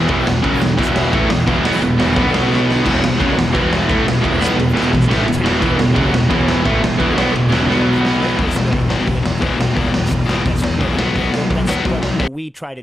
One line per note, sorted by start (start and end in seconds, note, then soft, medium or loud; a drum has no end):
0.08 0.24 E1 loud
0.08 0.25 E2 medium
0.08 0.26 B2 medium
0.08 0.26 E3 medium
0.08 kick loud
0.08 ride medium
0.25 0.41 E1 medium
0.25 0.40 E2 medium
0.25 0.40 B2 medium
0.25 snare loud
0.42 0.59 F#1 loud
0.42 0.59 F#2 medium
0.42 0.60 C#3 loud
0.42 0.60 F#3 loud
0.42 kick loud
0.42 ride medium
0.60 0.76 E1 medium
0.60 0.74 E2 medium
0.60 0.74 B2 medium
0.60 snare loud
0.78 1.10 E1 loud
0.78 1.12 E2 loud
0.78 1.12 B2 loud
0.78 1.12 E3 loud
0.78 kick loud
0.78 ride medium
0.96 snare loud
1.13 1.29 A1 medium
1.13 1.28 A2 loud
1.13 1.29 E3 medium
1.13 1.30 A3 loud
1.13 kick loud
1.13 ride medium
1.29 1.45 E1 medium
1.29 1.43 E2 medium
1.29 1.43 B2 medium
1.29 snare loud
1.47 1.62 E1 loud
1.47 1.63 E2 medium
1.47 1.64 B2 medium
1.47 1.64 E3 loud
1.47 kick loud
1.47 ride medium
1.63 1.79 B1 medium
1.63 1.81 B2 loud
1.63 1.81 F#3 loud
1.63 1.82 B3 loud
1.63 snare loud
1.81 1.97 E1 medium
1.81 1.95 E2 medium
1.81 1.96 B2 medium
1.81 ride medium
1.98 2.14 E1 medium
1.98 2.15 E2 medium
1.98 2.14 B2 medium
1.98 2.16 E3 medium
1.98 snare loud
2.16 2.81 B1 loud
2.16 2.84 B2 loud
2.16 2.84 F#3 loud
2.16 2.85 B3 loud
2.16 kick loud
2.16 ride medium
2.34 snare loud
2.53 snare medium
2.70 snare loud
2.84 3.01 E1 loud
2.84 3.01 E2 medium
2.84 3.01 B2 medium
2.84 3.02 E3 medium
2.84 kick loud
2.84 crash loud
3.02 3.18 E1 medium
3.02 3.16 E2 medium
3.02 3.16 B2 medium
3.02 snare loud
3.19 3.36 F#1 loud
3.19 3.35 F#2 medium
3.19 3.36 C#3 medium
3.19 3.37 F#3 loud
3.19 kick loud
3.19 ride medium
3.35 3.52 E1 medium
3.35 3.50 E2 medium
3.35 3.50 B2 medium
3.35 snare loud
3.53 3.87 E1 loud
3.53 3.87 E2 loud
3.53 3.88 B2 loud
3.53 3.88 E3 loud
3.53 kick loud
3.53 ride medium
3.73 snare loud
3.88 4.04 A1 medium
3.88 4.05 A2 medium
3.88 4.05 E3 medium
3.88 4.06 A3 loud
3.88 kick loud
3.88 ride medium
4.05 4.21 E1 medium
4.05 4.19 E2 medium
4.05 4.20 B2 medium
4.05 snare loud
4.21 4.39 E1 loud
4.21 4.39 E2 medium
4.21 4.38 B2 medium
4.21 4.39 E3 loud
4.21 kick loud
4.21 ride medium
4.39 4.56 B1 medium
4.39 4.56 B2 loud
4.39 4.57 F#3 medium
4.39 4.57 B3 loud
4.39 snare loud
4.57 4.74 E1 medium
4.57 4.71 E2 medium
4.57 4.71 B2 medium
4.57 ride medium
4.73 4.91 E1 medium
4.73 4.91 E2 loud
4.73 4.91 B2 loud
4.73 4.91 E3 loud
4.73 snare loud
4.92 5.08 E1 medium
4.92 5.06 E2 medium
4.92 5.06 B2 medium
4.92 kick loud
4.92 ride medium
5.09 5.25 A1 loud
5.09 5.25 A2 loud
5.09 5.26 E3 medium
5.09 5.27 A3 medium
5.09 snare loud
5.25 5.43 E1 medium
5.25 5.40 E2 medium
5.25 5.40 B2 medium
5.25 ride medium
5.43 5.60 E1 medium
5.43 5.60 E2 medium
5.43 5.60 B2 medium
5.43 5.60 E3 medium
5.43 snare loud
5.61 5.77 E1 medium
5.61 5.77 E2 medium
5.61 5.78 B2 loud
5.61 5.78 E3 medium
5.61 kick loud
5.61 ride medium
5.77 5.94 E1 medium
5.77 5.92 E2 medium
5.77 5.93 B2 medium
5.77 snare loud
5.95 6.11 F#1 loud
5.95 6.12 F#2 medium
5.95 6.12 C#3 loud
5.95 6.12 F#3 loud
5.95 kick loud
5.95 ride medium
6.12 6.28 E1 medium
6.12 6.27 E2 medium
6.12 6.27 B2 medium
6.12 snare loud
6.29 6.62 E1 medium
6.29 6.64 E2 medium
6.29 6.64 B2 loud
6.29 6.64 E3 loud
6.29 kick loud
6.29 ride medium
6.48 snare loud
6.64 6.80 A1 medium
6.64 6.81 A2 medium
6.64 6.81 E3 loud
6.64 6.82 A3 loud
6.64 kick loud
6.64 ride medium
6.81 6.97 E1 medium
6.81 6.95 E2 medium
6.81 6.96 B2 medium
6.81 snare loud
6.99 7.14 E1 loud
6.99 7.16 E2 medium
6.99 7.15 B2 medium
6.99 7.16 E3 loud
6.99 kick loud
6.99 ride medium
7.15 7.32 B1 medium
7.15 7.32 B2 medium
7.15 7.34 F#3 loud
7.15 7.34 B3 loud
7.15 snare loud
7.32 7.49 E1 medium
7.32 7.47 E2 medium
7.32 7.47 B2 medium
7.32 ride medium
7.50 7.66 E1 loud
7.50 7.67 E2 medium
7.50 7.65 B2 loud
7.50 7.67 E3 medium
7.50 snare loud
7.66 8.33 B1 loud
7.66 8.36 B2 loud
7.66 8.37 F#3 loud
7.66 8.37 B3 loud
7.70 snare medium
8.05 snare loud
8.22 snare medium
8.36 8.51 E1 medium
8.36 8.53 E2 medium
8.36 8.54 B2 loud
8.36 8.54 E3 loud
8.36 kick loud
8.36 open hi-hat medium
8.55 8.68 E1 medium
8.55 8.70 E2 medium
8.55 8.71 B2 medium
8.55 snare loud
8.72 8.86 E1 loud
8.72 8.87 E2 medium
8.72 8.88 B2 medium
8.72 kick loud
8.72 open hi-hat soft
8.88 9.02 G#1 medium
8.88 9.03 E2 medium
8.88 9.05 B2 medium
8.88 9.06 E3 medium
8.88 snare loud
9.05 9.33 E1 medium
9.05 9.21 E2 medium
9.05 9.22 B2 medium
9.05 kick loud
9.05 open hi-hat medium
9.23 9.39 E2 medium
9.23 9.39 B2 medium
9.23 snare loud
9.40 9.55 B1 medium
9.40 9.56 E2 medium
9.40 9.57 B2 medium
9.40 9.58 E3 loud
9.40 kick loud
9.40 open hi-hat medium
9.57 9.71 E1 medium
9.57 9.71 E2 medium
9.57 9.72 B2 medium
9.57 snare loud
9.73 9.89 E2 medium
9.73 9.90 B2 medium
9.73 9.91 E3 medium
9.77 9.90 E1 loud
9.77 kick loud
9.77 open hi-hat medium
9.90 10.06 E1 medium
9.90 10.07 E2 medium
9.90 10.07 B2 medium
9.90 snare loud
10.08 10.24 E1 loud
10.08 10.24 E2 medium
10.08 10.25 B2 medium
10.08 kick medium
10.08 open hi-hat medium
10.26 10.41 G#1 medium
10.26 10.43 E2 medium
10.26 10.44 B2 medium
10.26 10.43 E3 medium
10.26 snare loud
10.44 10.72 E1 medium
10.44 10.60 E2 medium
10.44 10.61 B2 medium
10.44 kick loud
10.44 open hi-hat medium
10.62 10.78 E2 medium
10.62 10.78 B2 medium
10.62 snare loud
10.79 10.96 B1 medium
10.79 10.96 E2 medium
10.79 10.96 B2 medium
10.79 10.97 E3 medium
10.79 kick loud
10.79 open hi-hat medium
10.96 11.10 B1 medium
10.96 11.13 B2 medium
10.96 11.14 F#3 medium
10.96 11.14 B3 loud
10.96 snare loud
11.16 11.28 B1 medium
11.16 11.31 B2 medium
11.16 11.31 F#3 medium
11.16 11.32 B3 medium
11.16 kick loud
11.16 open hi-hat medium
11.31 11.44 B1 medium
11.31 11.48 B2 medium
11.31 11.49 F#3 medium
11.31 snare loud
11.50 11.63 B1 loud
11.50 11.65 B2 medium
11.50 11.66 F#3 medium
11.50 kick loud
11.50 open hi-hat medium
11.66 11.79 D#2 medium
11.66 11.83 B2 medium
11.66 11.83 F#3 medium
11.66 11.84 B3 medium
11.66 snare loud
11.85 12.11 B1 loud
11.85 12.00 B2 medium
11.85 12.00 F#3 medium
11.85 kick loud
11.85 open hi-hat medium
12.02 12.17 B2 medium
12.02 12.17 F#3 medium
12.02 snare loud
12.19 12.28 D#2 medium
12.19 12.28 B2 medium
12.19 12.28 F#3 medium
12.19 12.28 B3 medium
12.19 kick loud
12.19 open hi-hat medium